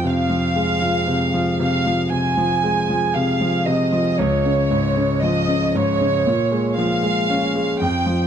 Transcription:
<<
  \new Staff \with { instrumentName = "Violin section" } { \time 4/4 \key f \minor \tempo 4 = 58 f''4. f''8 aes''4 f''8 ees''8 | des''4 ees''8 des''4 f''4 g''8 | }
  \new Staff \with { instrumentName = "Grand piano" } { \clef bass \time 4/4 \key f \minor <f, c f>16 f16 aes16 f16 c16 f16 c16 f16 c16 f16 aes16 f16 c16 f16 c16 f16 | des,16 des16 aes,16 des16 f16 des16 aes,16 des16 bes,16 aes16 f16 aes16 des'16 aes16 f,16 f16 | }
>>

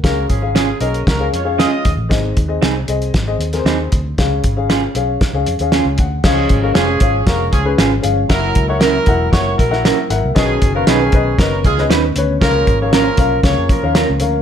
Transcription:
<<
  \new Staff \with { instrumentName = "Upright piano" } { \time 4/4 \key cis \mixolydian \tempo 4 = 116 <cis' gis' eis''>8 r16 <cis' gis' eis''>8 r16 <cis' gis' dis''>8 r16 <cis' gis' eis''>16 r16 <cis' gis' eis''>8. r8 | <bis gis' dis''>8 r16 <bis gis' dis''>8 r16 <bis gis' dis''>8 r16 <bis gis' dis''>16 r16 <bis gis' ais' bis'>8. r8 | <cis' gis' eis''>8 r16 <cis' gis' eis''>8 r16 <cis' gis' eis''>8 r16 <cis' gis' eis''>16 r16 <cis' gis' eis''>8. r8 | <cis' gis' eis''>8 r16 <cis' gis' eis''>8 r16 <cis' gis' eis''>16 r16 <cis' gis' eis''>8 r16 <cis' gis' b'>8 r16 <cis' gis' eis''>16 r16 |
<e' ais' fis''>8 r16 <e' ais' fis''>8 r16 <e' ais' fis''>16 r16 <e' ais' fis''>8 r16 <e' ais' fis''>8 r16 <e' ais' fis''>16 r16 | <cis' b' dis''>8 r16 <cis' b' eis''>8 r16 <cis' b' dis''>16 r16 <cis' b' dis''>8 r16 <cis' b' dis''>8 r16 <cis' b' cis''>16 r16 | <cis' ais' eis''>8 r16 <cis' ais' eis''>8 r16 <cis' ais' eis''>16 r16 <cis' ais' eis''>8 r16 <cis' ais' eis''>8 r16 <cis' ais' eis''>16 r16 | }
  \new Staff \with { instrumentName = "Upright piano" } { \clef bass \time 4/4 \key cis \mixolydian cis4. r2 r8 | gis,4. r2 r8 | cis4. r4. gis''8 fis''8 | cis4. r2 r8 |
r1 | b,4. r2 r8 | cis4. r2 r8 | }
  \new Staff \with { instrumentName = "Clean electric guitar" } { \time 4/4 \key cis \mixolydian r4 <cis' eis' gis'>8 r4. <cis' eis' gis'>8 r8 | r4 <bis dis' gis'>8 r4. <bis dis' gis'>8 r8 | r4 <cis' eis' gis'>8 r4. <cis' eis' gis'>8 r8 | r4 <cis' eis' gis'>8 r4. <cis' eis' gis'>8 r8 |
r4 <cis' e' ais'>8 r4. <cis' e' ais'>8 r8 | r4 <cis' dis' b'>8 r4. <cis' dis' b'>8 r8 | r4 <cis' eis' ais'>8 r4. <cis' eis' ais'>8 r8 | }
  \new Staff \with { instrumentName = "Horn section" } { \time 4/4 \key cis \mixolydian <ais fis' ais'>8 <eis cis' gis'>8 <eis cis' gis'>8 <ais fis' ais'>8 <ais fis' ais'>8 <gis eis' cis''>8 <gis eis' dis''>8. r16 | r1 | r1 | <eis cis' gis'>8. <ais fis' ais'>16 <eis cis' gis'>4 <ais fis' ais'>8 <eis cis' gis'>8 r4 |
<fis e' ais'>8. <ais fis' cis''>16 <fis e' ais'>4 <ais fis' cis''>8 <fis e' ais'>4 r8 | <dis cis' gis'>8. <ais fis' ais'>16 <dis cis' gis'>4 <ais fis' ais'>8 <gis eis' gis'>8 r4 | <eis cis' ais'>8. <ais gis' cis''>16 <eis cis' ais'>4 <ais gis' cis''>8 <eis cis' ais'>4 r8 | }
  \new Staff \with { instrumentName = "Tonewheel organ" } { \time 4/4 \key cis \mixolydian r1 | r1 | r1 | cis'1 |
e'1 | cis'1~ | cis'1 | }
  \new Staff \with { instrumentName = "Tonewheel organ" } { \clef bass \time 4/4 \key cis \mixolydian r1 | r1 | r1 | <eis gis>1 |
<fis ais>1 | <dis b>1 | <eis ais>1 | }
  \new Staff \with { instrumentName = "Fingered electric bass" } { \clef bass \time 4/4 \key cis \mixolydian cis,8 gis,,4 b,,8 cis,8 eis,8. r16 dis,16 a,,16 | gis,,8 dis,8 bis,,8 bis,,8 gis,,8 dis,8 dis,8 d,8 | cis,8 gis,,4 b,,8 r16 cis,16 eis,16 dis,8 cis,16 d,8 | cis,8 gis,,8 eis,,8 gis,,8 eis,,8 cis,8 gis,,8 g,,8 |
fis,,8 cis,4 e,,8 fis,,8 ais,,8. r16 gis,,16 bis,,16 | b,,8 fis,,8 b,,8 b,,8 fis,,8 cis,8 dis,8 d,8 | cis,8 gis,,4 b,,8 cis,16 eis,16 r16 dis,8 cis,16 d,8 | }
  \new DrumStaff \with { instrumentName = "Drums" } \drummode { \time 4/4 <hh bd sn>8 <hh bd>8 <hh sn>8 hh16 hh16 <hh bd sn>8 hh8 <hh sn>8 <hh bd>8 | <hh bd sn>8 <hh bd>8 <hh sn>8 hh16 hh16 <hh bd sn>8 hh16 <hh sn>16 <hh sn>8 <hh bd>8 | <hh bd sn>8 <hh bd>8 <hh sn>8 hh8 <hh bd sn>8 hh16 hh16 <hh sn>8 <hh bd>8 | <cymc bd sn>8 <hh bd>8 <hh sn>8 <hh bd>8 <hh bd sn>8 <hh bd>8 <hh sn>8 hh8 |
<hh bd sn>8 <hh bd>8 <hh sn>8 <hh bd>8 <hh bd sn>8 <hh bd>16 sn16 <hh sn>8 hh8 | <hh bd sn>8 <hh bd>8 <hh sn>8 <hh bd>8 <hh bd sn>8 <hh bd>16 sn16 <hh sn>8 hh8 | <hh bd sn>8 <hh bd>8 <hh sn>8 <hh bd>8 <hh bd sn>8 <hh bd>8 <hh sn>8 hh8 | }
>>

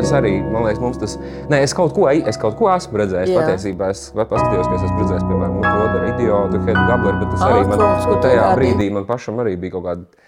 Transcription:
<<
  \new Staff \with { instrumentName = "Grand piano" } { \time 4/4 \key b \major \tempo 4 = 56 << { cis''2.~ cis''8 r8 | <dis'' gis'' b'' dis'''>4 <gis'' cis''' e''' gis'''>4 <fis'' b'' dis''' fis'''>4 <dis'' gis'' b'' dis'''>4 | } \\ { r2 <e'' fis'' dis''' b'''>2 | r1 | } >> }
  \new Staff \with { instrumentName = "Grand piano" } { \clef bass \time 4/4 \key b \major <cis, e fis dis' b'>1 | b,,16 fis,16 fis16 b16 dis'16 b16 fis16 fis,16 b,,16 fis16 fis,16 b16 dis'16 b16 fis16 fis,16 | }
>>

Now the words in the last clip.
es arī, man liekas, mums tas, nē, es kaut ko, es kaut ko esmu redzējis. Jā. Patiesībā es paskatījos, ka es esmu redzējis, piemēram, nu, Kroderu idiotu, Hedu Gableru, bet tas Ak, arī man, kungs, nu, tajā brīdī man pašam arī bija kaut kādi